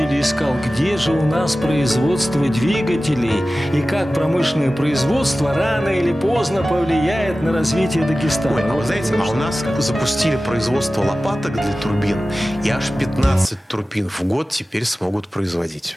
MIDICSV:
0, 0, Header, 1, 4, 480
1, 0, Start_track
1, 0, Tempo, 553506
1, 1401, Time_signature, 3, 2, 24, 8
1, 11666, End_track
2, 0, Start_track
2, 0, Title_t, "Grand piano"
2, 0, Program_c, 0, 0
2, 0, Note_on_c, 0, 38, 46
2, 0, Note_on_c, 0, 66, 55
2, 0, Note_on_c, 0, 74, 78
2, 129, Control_c, 0, 64, 127
2, 186, Note_off_c, 0, 74, 0
2, 193, Note_on_c, 0, 45, 38
2, 199, Note_on_c, 0, 74, 71
2, 420, Note_on_c, 0, 54, 39
2, 646, Note_off_c, 0, 45, 0
2, 646, Note_off_c, 0, 74, 0
2, 652, Note_off_c, 0, 66, 0
2, 659, Note_on_c, 0, 45, 42
2, 914, Note_on_c, 0, 50, 44
2, 923, Note_on_c, 0, 73, 60
2, 1148, Note_on_c, 0, 71, 62
2, 1151, Note_off_c, 0, 45, 0
2, 1164, Note_on_c, 0, 45, 41
2, 1169, Note_off_c, 0, 73, 0
2, 1364, Note_off_c, 0, 54, 0
2, 1369, Note_off_c, 0, 38, 0
2, 1400, Note_on_c, 0, 73, 72
2, 1401, Note_on_c, 0, 33, 51
2, 1403, Note_off_c, 0, 71, 0
2, 1422, Note_on_c, 0, 66, 46
2, 1627, Note_off_c, 0, 45, 0
2, 1640, Note_on_c, 0, 45, 40
2, 1649, Note_off_c, 0, 73, 0
2, 1652, Note_on_c, 0, 69, 69
2, 1658, Note_off_c, 0, 66, 0
2, 1671, Note_on_c, 0, 66, 48
2, 1852, Note_off_c, 0, 50, 0
2, 1898, Note_on_c, 0, 54, 46
2, 2118, Note_off_c, 0, 45, 0
2, 2131, Note_on_c, 0, 45, 42
2, 2344, Note_off_c, 0, 66, 0
2, 2366, Note_off_c, 0, 69, 0
2, 2371, Note_on_c, 0, 50, 40
2, 2379, Note_on_c, 0, 69, 61
2, 2598, Note_off_c, 0, 45, 0
2, 2611, Note_on_c, 0, 45, 38
2, 2708, Note_off_c, 0, 69, 0
2, 2810, Note_off_c, 0, 33, 0
2, 2824, Note_off_c, 0, 54, 0
2, 2834, Note_off_c, 0, 50, 0
2, 2841, Note_off_c, 0, 45, 0
2, 2843, Note_on_c, 0, 42, 54
2, 2855, Control_c, 0, 64, 0
2, 2864, Note_on_c, 0, 70, 66
2, 2878, Note_on_c, 0, 65, 46
2, 3002, Control_c, 0, 64, 127
2, 3088, Note_on_c, 0, 49, 42
2, 3327, Note_on_c, 0, 61, 43
2, 3547, Note_off_c, 0, 65, 0
2, 3550, Note_off_c, 0, 49, 0
2, 3563, Note_on_c, 0, 49, 39
2, 3586, Note_on_c, 0, 73, 60
2, 3596, Note_off_c, 0, 70, 0
2, 3796, Note_on_c, 0, 58, 42
2, 3814, Note_on_c, 0, 75, 66
2, 3823, Note_off_c, 0, 73, 0
2, 4030, Note_off_c, 0, 49, 0
2, 4043, Note_on_c, 0, 49, 39
2, 4250, Note_off_c, 0, 42, 0
2, 4258, Note_off_c, 0, 61, 0
2, 4276, Note_on_c, 0, 37, 48
2, 4304, Note_off_c, 0, 75, 0
2, 4312, Note_on_c, 0, 73, 69
2, 4315, Note_on_c, 0, 70, 53
2, 4514, Note_off_c, 0, 49, 0
2, 4527, Note_on_c, 0, 49, 38
2, 4732, Note_off_c, 0, 58, 0
2, 4747, Note_off_c, 0, 73, 0
2, 4770, Note_on_c, 0, 61, 41
2, 4795, Note_on_c, 0, 73, 68
2, 4979, Note_off_c, 0, 49, 0
2, 4986, Note_off_c, 0, 70, 0
2, 4992, Note_on_c, 0, 49, 39
2, 5020, Note_off_c, 0, 73, 0
2, 5033, Note_on_c, 0, 73, 68
2, 5244, Note_on_c, 0, 58, 44
2, 5468, Note_off_c, 0, 73, 0
2, 5493, Note_off_c, 0, 49, 0
2, 5506, Note_on_c, 0, 49, 41
2, 5512, Note_on_c, 0, 77, 65
2, 5688, Note_off_c, 0, 37, 0
2, 5701, Note_off_c, 0, 61, 0
2, 5712, Note_off_c, 0, 58, 0
2, 5720, Note_on_c, 0, 38, 51
2, 5730, Note_off_c, 0, 49, 0
2, 5740, Control_c, 0, 64, 0
2, 5747, Note_off_c, 0, 77, 0
2, 5757, Note_on_c, 0, 73, 60
2, 5762, Note_on_c, 0, 78, 81
2, 5873, Control_c, 0, 64, 127
2, 5973, Note_on_c, 0, 45, 40
2, 5976, Note_off_c, 0, 78, 0
2, 5989, Note_on_c, 0, 78, 77
2, 6210, Note_on_c, 0, 54, 45
2, 6426, Note_off_c, 0, 78, 0
2, 6428, Note_off_c, 0, 73, 0
2, 6446, Note_off_c, 0, 45, 0
2, 6459, Note_on_c, 0, 45, 44
2, 6690, Note_on_c, 0, 76, 66
2, 6696, Note_on_c, 0, 50, 44
2, 6912, Note_off_c, 0, 76, 0
2, 6918, Note_off_c, 0, 45, 0
2, 6931, Note_on_c, 0, 45, 41
2, 6954, Note_on_c, 0, 74, 61
2, 7130, Note_off_c, 0, 38, 0
2, 7140, Note_off_c, 0, 54, 0
2, 7173, Note_on_c, 0, 33, 50
2, 7188, Note_off_c, 0, 74, 0
2, 7198, Note_on_c, 0, 73, 51
2, 7199, Note_on_c, 0, 76, 69
2, 7399, Note_off_c, 0, 45, 0
2, 7412, Note_on_c, 0, 45, 37
2, 7430, Note_off_c, 0, 76, 0
2, 7437, Note_on_c, 0, 74, 80
2, 7623, Note_off_c, 0, 50, 0
2, 7652, Note_on_c, 0, 54, 44
2, 7867, Note_off_c, 0, 73, 0
2, 7891, Note_off_c, 0, 45, 0
2, 7904, Note_on_c, 0, 45, 45
2, 7916, Note_off_c, 0, 74, 0
2, 7917, Note_on_c, 0, 69, 78
2, 8128, Note_on_c, 0, 50, 41
2, 8362, Note_off_c, 0, 45, 0
2, 8375, Note_on_c, 0, 45, 40
2, 8378, Note_on_c, 0, 73, 70
2, 8395, Note_off_c, 0, 69, 0
2, 8573, Note_off_c, 0, 33, 0
2, 8579, Note_off_c, 0, 54, 0
2, 8591, Note_off_c, 0, 50, 0
2, 8603, Note_off_c, 0, 45, 0
2, 8606, Note_on_c, 0, 37, 53
2, 8618, Note_off_c, 0, 73, 0
2, 8618, Control_c, 0, 64, 0
2, 8622, Note_on_c, 0, 68, 56
2, 8631, Note_on_c, 0, 75, 77
2, 8764, Control_c, 0, 64, 127
2, 8842, Note_off_c, 0, 75, 0
2, 8844, Note_on_c, 0, 44, 42
2, 8855, Note_on_c, 0, 75, 75
2, 9079, Note_on_c, 0, 53, 46
2, 9296, Note_off_c, 0, 68, 0
2, 9300, Note_off_c, 0, 44, 0
2, 9313, Note_on_c, 0, 44, 46
2, 9320, Note_on_c, 0, 73, 69
2, 9342, Note_off_c, 0, 75, 0
2, 9551, Note_on_c, 0, 49, 49
2, 9555, Note_on_c, 0, 75, 72
2, 9568, Note_off_c, 0, 73, 0
2, 9778, Note_off_c, 0, 44, 0
2, 9791, Note_on_c, 0, 44, 37
2, 10005, Note_off_c, 0, 37, 0
2, 10009, Note_off_c, 0, 53, 0
2, 10037, Note_on_c, 0, 32, 49
2, 10037, Note_on_c, 0, 68, 50
2, 10039, Note_on_c, 0, 77, 73
2, 10051, Note_off_c, 0, 75, 0
2, 10266, Note_off_c, 0, 44, 0
2, 10279, Note_on_c, 0, 44, 40
2, 10484, Note_off_c, 0, 49, 0
2, 10513, Note_on_c, 0, 53, 45
2, 10753, Note_off_c, 0, 44, 0
2, 10766, Note_on_c, 0, 44, 46
2, 10960, Note_off_c, 0, 68, 0
2, 10961, Note_off_c, 0, 77, 0
2, 11003, Note_on_c, 0, 49, 45
2, 11230, Note_off_c, 0, 44, 0
2, 11243, Note_on_c, 0, 44, 40
2, 11439, Note_off_c, 0, 32, 0
2, 11444, Note_off_c, 0, 53, 0
2, 11464, Note_off_c, 0, 49, 0
2, 11472, Note_off_c, 0, 44, 0
2, 11482, Note_on_c, 0, 54, 57
2, 11485, Control_c, 0, 64, 0
2, 11622, Control_c, 0, 64, 127
2, 11666, Note_off_c, 0, 54, 0
2, 11666, End_track
3, 0, Start_track
3, 0, Title_t, "Cello"
3, 0, Program_c, 1, 42
3, 11475, Note_on_c, 1, 42, 90
3, 11666, Note_off_c, 1, 42, 0
3, 11666, End_track
4, 0, Start_track
4, 0, Title_t, "Drums"
4, 11472, Note_on_c, 9, 49, 73
4, 11476, Note_on_c, 9, 36, 77
4, 11559, Note_off_c, 9, 49, 0
4, 11563, Note_off_c, 9, 36, 0
4, 11666, End_track
0, 0, End_of_file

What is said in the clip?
деле искал, где же у нас производство двигателей и как промышленное производство рано или поздно повлияет на развитие Дагестана. Ой, а Вот вы знаете, думаю, а у нас искал. запустили производство лопаток для турбин, и аж 15 турбин в год теперь смогут производить.